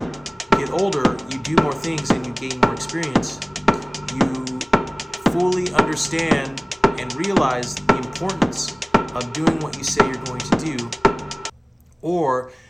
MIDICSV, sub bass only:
0, 0, Header, 1, 2, 480
1, 0, Start_track
1, 0, Tempo, 526316
1, 958, Time_signature, 4, 2, 24, 8
1, 10485, End_track
2, 0, Start_track
2, 0, Title_t, "Sub bass"
2, 0, Program_c, 0, 38
2, 0, Note_on_c, 0, 31, 94
2, 92, Note_off_c, 0, 31, 0
2, 238, Note_on_c, 0, 26, 78
2, 345, Note_off_c, 0, 26, 0
2, 605, Note_on_c, 0, 31, 94
2, 700, Note_off_c, 0, 31, 0
2, 957, Note_on_c, 0, 31, 102
2, 1291, Note_off_c, 0, 31, 0
2, 1325, Note_on_c, 0, 31, 108
2, 1419, Note_off_c, 0, 31, 0
2, 1677, Note_on_c, 0, 31, 90
2, 2011, Note_off_c, 0, 31, 0
2, 2157, Note_on_c, 0, 26, 81
2, 2264, Note_off_c, 0, 26, 0
2, 2525, Note_on_c, 0, 31, 92
2, 2619, Note_off_c, 0, 31, 0
2, 2877, Note_on_c, 0, 31, 101
2, 3212, Note_off_c, 0, 31, 0
2, 3245, Note_on_c, 0, 31, 107
2, 3339, Note_off_c, 0, 31, 0
2, 3597, Note_on_c, 0, 31, 96
2, 3932, Note_off_c, 0, 31, 0
2, 4078, Note_on_c, 0, 26, 78
2, 4184, Note_off_c, 0, 26, 0
2, 4445, Note_on_c, 0, 31, 95
2, 4539, Note_off_c, 0, 31, 0
2, 4797, Note_on_c, 0, 31, 103
2, 5132, Note_off_c, 0, 31, 0
2, 5165, Note_on_c, 0, 31, 106
2, 5259, Note_off_c, 0, 31, 0
2, 5517, Note_on_c, 0, 31, 92
2, 5852, Note_off_c, 0, 31, 0
2, 5997, Note_on_c, 0, 26, 81
2, 6104, Note_off_c, 0, 26, 0
2, 6364, Note_on_c, 0, 31, 95
2, 6459, Note_off_c, 0, 31, 0
2, 6717, Note_on_c, 0, 31, 102
2, 7051, Note_off_c, 0, 31, 0
2, 7084, Note_on_c, 0, 31, 103
2, 7179, Note_off_c, 0, 31, 0
2, 7437, Note_on_c, 0, 31, 95
2, 7772, Note_off_c, 0, 31, 0
2, 7917, Note_on_c, 0, 26, 79
2, 8024, Note_off_c, 0, 26, 0
2, 8284, Note_on_c, 0, 31, 98
2, 8379, Note_off_c, 0, 31, 0
2, 8637, Note_on_c, 0, 31, 100
2, 8972, Note_off_c, 0, 31, 0
2, 9004, Note_on_c, 0, 31, 102
2, 9099, Note_off_c, 0, 31, 0
2, 9357, Note_on_c, 0, 31, 92
2, 9691, Note_off_c, 0, 31, 0
2, 9837, Note_on_c, 0, 26, 74
2, 9944, Note_off_c, 0, 26, 0
2, 10205, Note_on_c, 0, 31, 94
2, 10299, Note_off_c, 0, 31, 0
2, 10485, End_track
0, 0, End_of_file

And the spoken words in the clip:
get older, you do more things and you gain more experience, you fully understand and realize the importance of doing what you say you're going to do, or